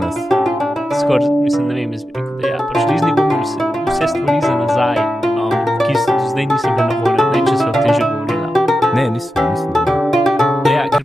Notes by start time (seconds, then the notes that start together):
Already playing: A2
0.02 E4
0.16 F4
0.31 A2 C#4 G4
0.46 F4
0.60 D4
0.76 E4
0.90 D3 A3 D4
1.53 E3
2.15 C3
2.43 C#5
2.59 A4
2.75 A#2 D4 F4
2.88 G4
3.02 A4
3.17 G4
3.30 A2 F4
3.60 E4
3.74 F4
3.87 F2 G4
4.01 E4
4.15 F4
4.28 D4
4.42 G2 D4 E4
4.68 D4
4.96 A2 E4
5.23 F4
5.51 A#2 G4
5.67 A#4
5.80 D5
5.95 A#4
6.07 A2 C#4 G4
6.50 A4
6.64 A#2 G4
6.78 E4
6.90 F4
7.05 G4
7.18 C#3 A4
7.34 F4
7.46 G4
7.60 E4
7.74 D3 D4 F4
7.88 D4
8.01 E4
8.29 E3 F4
8.55 G4
8.68 A#4
8.82 F3 A4
9.36 E3 C#4 G4
9.75 A4
9.87 D3 G4
10.13 F4
10.26 G4
10.39 C#3 A4
10.65 A#4
10.92 D3 D4 A4